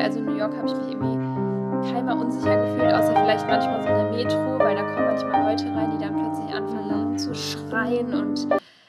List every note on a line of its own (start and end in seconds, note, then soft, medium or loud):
0.00 0.96 D3 medium
0.00 0.61 C4 soft
0.00 1.67 C5 medium
0.27 0.98 D4 soft
0.63 0.98 C4 soft
1.01 2.40 C3 medium
1.36 2.40 G3 soft
1.72 2.41 C4 soft
2.08 2.42 D#4 soft
2.42 3.83 G#2 medium
2.42 2.78 D#5 medium
2.79 3.84 D#3 soft
2.79 2.86 D#5 medium
2.84 2.91 F5 medium
2.95 3.17 D#5 medium
3.14 3.85 G#3 soft
3.14 3.52 G5 medium
3.49 3.86 C4 soft
3.49 3.88 F5 medium
3.86 5.33 G#2 medium
3.86 4.23 D#5 medium
4.25 5.34 D#3 soft
4.25 4.63 D#5 medium
4.60 5.34 G#3 soft
4.60 4.96 D5 medium
4.97 5.35 C4 soft
4.97 5.33 D#5 medium
5.34 6.86 G2 medium
5.34 7.66 G5 medium
5.75 6.87 D#3 soft
6.13 6.88 D#4 soft
6.52 6.90 G4 soft
6.90 8.59 G2 medium
7.29 8.59 D3 soft
7.72 8.59 B3 soft
8.13 8.59 D4 soft
8.51 8.59 G4 soft
8.51 8.59 D5 medium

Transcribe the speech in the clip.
Also in New York habe ich mich irgendwie keinmal unsicher gefühlt, außer vielleicht manchmal so in der Metro, weil da kommen manchmal Leute rein, die dann plötzlich anfangen, mhm. da rumzuschreien und